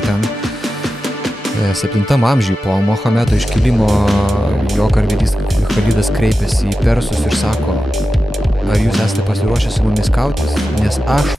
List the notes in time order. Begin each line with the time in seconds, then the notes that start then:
Already playing: G2 D3 D4 D5
0.03 A4, kick, snare
0.23 snare, closed hi-hat
0.44 kick, snare
0.64 snare, open hi-hat
0.84 kick, snare
1.04 snare, closed hi-hat
1.25 kick, snare
1.45 snare, open hi-hat
3.07 high tom
3.17 mid tom
3.27 G1 D4 G4 D5, kick, crash
3.48 G1, closed hi-hat
3.58 kick
3.88 D2, open hi-hat
4.09 snare
4.29 closed hi-hat
4.44 C#2
4.69 G1, open hi-hat
4.90 G1, kick
5.10 closed hi-hat
5.20 kick
5.30 G1
5.50 kick, open hi-hat
5.61 F1
5.71 snare
5.81 A1
5.91 closed hi-hat
6.01 G1
6.21 G1
6.31 kick, open hi-hat
6.42 G1
6.52 G1, kick
6.72 G1, closed hi-hat
6.82 kick
7.13 D2, open hi-hat
7.33 snare
7.53 closed hi-hat
7.69 C#2
7.94 G1, open hi-hat
8.14 G1, kick
8.34 closed hi-hat
8.44 kick
8.54 G1
8.75 kick, open hi-hat
8.85 G2
8.95 snare
9.15 closed hi-hat
9.46 G1
9.56 kick, open hi-hat
9.76 G1 C5, kick
9.96 G1, closed hi-hat
10.07 kick
10.37 D2, open hi-hat
10.57 snare
10.78 closed hi-hat
11.18 G1, open hi-hat